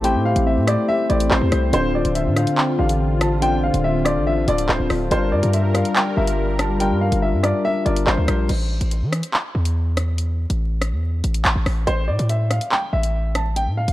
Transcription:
Already playing: 808-style bass A1, tine electric piano A3 E4 G4 C5, analog synth pad A3 C4 G4
0.03 tine electric piano A3 E4 G4 C5, grand piano G5, closed hi-hat
0.15 808-style bass A2
0.25 grand piano F5
0.36 808-style bass A1, closed hi-hat
0.47 grand piano E5
0.57 808-style bass A2
0.67 tine electric piano A3 E4 G4 C5, grand piano D5, cross-stick, closed hi-hat
0.88 grand piano E5
1.09 808-style bass A1, tine electric piano A3 E4 G4 C5, grand piano D5, closed hi-hat
1.20 closed hi-hat
1.31 808-style bass A1, grand piano C5, clap
1.41 808-style bass E2
1.51 808-style bass C2, tine electric piano A3 E4 G4 C5, cross-stick, closed hi-hat
1.72 808-style bass D1, tine electric piano D3 D4 F4 C5, analog synth pad D3 F4, grand piano C5, closed hi-hat
1.95 grand piano D5
2.05 808-style bass D1, closed hi-hat
2.15 grand piano E5, closed hi-hat
2.26 808-style bass A2
2.36 tine electric piano D3 D4 F4 C5, grand piano F5, cross-stick, closed hi-hat
2.47 closed hi-hat
2.58 grand piano G5, clap
2.78 808-style bass A1, tine electric piano D3 D4 F4 G4, grand piano F5
2.89 closed hi-hat
3.21 grand piano A5, cross-stick, closed hi-hat
3.41 tine electric piano D3 D4 F4 C5, grand piano G5, closed hi-hat
3.64 grand piano F5
3.74 808-style bass D1, closed hi-hat
3.84 grand piano E5
4.05 tine electric piano D3 D4 F4 C5, grand piano D5, cross-stick, closed hi-hat
4.16 808-style bass A1
4.27 grand piano E5
4.47 808-style bass D1, tine electric piano D3 D4 F4 A4, grand piano D5, closed hi-hat
4.58 closed hi-hat
4.69 808-style bass D1, grand piano C5, clap
4.80 808-style bass D1
4.89 808-style bass D1, tine electric piano D3 D4 F4 C5, cross-stick, open hi-hat
5.10 808-style bass G1, tine electric piano G3 D4 F4 A#4, analog synth pad G3 A#4, grand piano C5, closed hi-hat
5.32 808-style bass G2, grand piano D5
5.43 808-style bass G2, closed hi-hat
5.53 grand piano E5, closed hi-hat
5.74 tine electric piano G3 D4 F4 A#4, grand piano F5, cross-stick, closed hi-hat
5.85 closed hi-hat
5.95 grand piano G5, clap
6.16 808-style bass G1, tine electric piano G3 D4 F4 A#4, grand piano E5
6.27 closed hi-hat
6.59 grand piano A5, cross-stick, closed hi-hat
6.79 tine electric piano G3 D4 F4 A#4, grand piano G5, closed hi-hat
6.91 808-style bass G2
7.01 grand piano F5
7.12 808-style bass G1, closed hi-hat
7.22 grand piano E5
7.33 808-style bass G2
7.43 tine electric piano G3 D4 F4 A#4, grand piano D5, cross-stick, closed hi-hat
7.65 grand piano E5
7.85 808-style bass G1, tine electric piano G3 D4 F4 A#4, grand piano D5, closed hi-hat
7.96 closed hi-hat
8.07 808-style bass G1, grand piano C5, clap
8.18 808-style bass D2
8.27 808-style bass A#1, tine electric piano G3 D4 F4 A#4, cross-stick, closed hi-hat
8.49 808-style bass A1, closed hi-hat, crash
8.81 808-style bass A1, closed hi-hat
8.91 closed hi-hat
9.02 808-style bass E3
9.13 cross-stick, closed hi-hat
9.23 closed hi-hat
9.34 clap
9.55 808-style bass E2
9.65 closed hi-hat
9.97 cross-stick, closed hi-hat
10.18 closed hi-hat
10.50 808-style bass A1, closed hi-hat
10.82 cross-stick, closed hi-hat
10.92 808-style bass E2
11.24 808-style bass A1, closed hi-hat
11.34 closed hi-hat
11.45 808-style bass A1, clap
11.56 808-style bass A1
11.66 808-style bass A1, cross-stick, open hi-hat
11.87 808-style bass A1, grand piano C5, closed hi-hat
12.08 808-style bass A2, grand piano D5
12.19 808-style bass A2, closed hi-hat
12.29 grand piano E5, closed hi-hat
12.51 grand piano F5, cross-stick, closed hi-hat
12.61 closed hi-hat
12.72 grand piano G5, clap
12.93 808-style bass A1, grand piano E5
13.03 closed hi-hat
13.35 grand piano A5, cross-stick, closed hi-hat
13.56 grand piano G5, closed hi-hat
13.67 808-style bass A2
13.77 grand piano F5
13.88 808-style bass A1, closed hi-hat

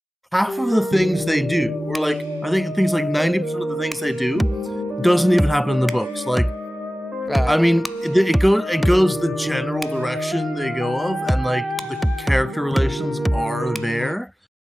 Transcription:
0.47 soft synth lead G4
0.72 soft synth lead A#4
0.91 tine electric piano D#3 D#4
0.96 tine electric piano F4 G4, soft synth lead D5
1.01 tine electric piano A#4
1.95 finger snap
2.44 soft synth lead D#5
3.18 soft synth lead C5
3.42 soft synth lead A#4
3.92 finger snap
4.35 tine electric piano G#3 D#4
4.40 tine electric piano G4 A#4, soft synth lead G4, kick
4.45 tine electric piano B4
4.52 tine electric piano C5
4.65 soft synth lead A#4
4.90 soft synth lead D5
5.38 kick
5.89 finger snap
6.37 soft synth lead D#5, kick
7.12 soft synth lead C5
7.29 soft synth lead A4
7.35 soft synth lead A#4, kick
7.85 finger snap
8.34 soft synth lead D5, kick
8.59 soft synth lead D#5
8.78 tine electric piano D#3 D#4
8.83 tine electric piano F4 G4, soft synth lead D5, kick
8.88 tine electric piano A#4
9.82 soft synth lead D#5, finger snap
10.32 soft synth lead F5
10.81 soft synth lead G5
11.29 kick
11.79 finger snap
12.02 kick
12.27 soft synth lead G4, kick
12.53 soft synth lead A#4
12.71 tine electric piano D3 D4
12.76 tine electric piano F4 G4, kick
12.81 tine electric piano A#4
13.25 kick
13.76 finger snap

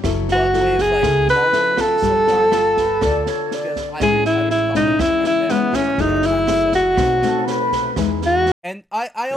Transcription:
0.03 upright bass F#1, nylon-string guitar F#3 B3 E4 A4, kick, cross-stick, snare
0.28 alto saxophone F#4, snare
0.53 nylon-string guitar B3 E4 A4, snare
0.78 alto saxophone G#4, kick, snare
1.02 upright bass C#2, nylon-string guitar C#3 B3 E4 A4, kick, cross-stick, snare
1.28 alto saxophone B4, snare
1.52 nylon-string guitar B3 E4 A4, snare
1.77 nylon-string guitar B3 F4 A4, alto saxophone A4, kick, cross-stick, snare
2.02 upright bass G1, nylon-string guitar G3, kick, snare
2.27 nylon-string guitar B3 F4 A4, flute section A4, snare
2.51 nylon-string guitar B3 F4 A4, cross-stick, snare
2.77 flute section B4, kick, snare
3.01 upright bass D2, nylon-string guitar D3 B3 F4 A4, flute section D5, kick, cross-stick, snare
3.25 flute section C#5, snare
3.51 flute section D5, snare
3.76 kick, snare
4.00 upright bass A1, nylon-string guitar A2 G#3 C#4 E4, alto saxophone G#4, kick, cross-stick, snare
4.25 alto saxophone E4, snare
4.50 alto saxophone E4, snare
4.74 nylon-string guitar G#3 C#4 E4, alto saxophone D#4, kick, snare
4.99 upright bass E2, nylon-string guitar E3, alto saxophone E4, kick, cross-stick, snare
5.24 alto saxophone E4, snare
5.49 nylon-string guitar G#3 C#4 E4, alto saxophone B3, snare
5.73 alto saxophone C#4, kick, cross-stick, snare
5.98 upright bass F#1, nylon-string guitar F#3 A3 E4 G#4, alto saxophone D#4, kick, snare
6.22 alto saxophone E4, snare
6.47 nylon-string guitar A3 E4 G#4, cross-stick, snare
6.72 alto saxophone F#4, kick, snare
6.97 upright bass B1, nylon-string guitar B2 A3 C4 D#4, kick, cross-stick, snare
7.22 nylon-string guitar A3 C4 D#4, flute section A4, snare
7.45 flute section B4, snare
7.72 kick, snare
7.96 upright bass E2, nylon-string guitar E3 G#3 B3 D#4, kick, cross-stick, snare
8.22 snare
8.26 alto saxophone F#4
8.46 snare

